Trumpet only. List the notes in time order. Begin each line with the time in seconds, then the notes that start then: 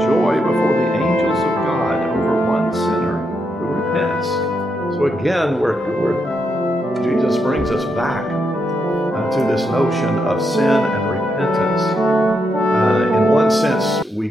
Already playing: A4
0.43 C5
0.99 C5
1.28 A4
1.57 G4
2.13 F4
2.71 A4
3.30 B4
5.67 C5
6.25 E5
6.83 D5
8.54 B4
9.12 C5
9.68 G4
10.25 B4
11.39 A4
11.96 F#4
12.53 A4
13.11 A4
13.69 B4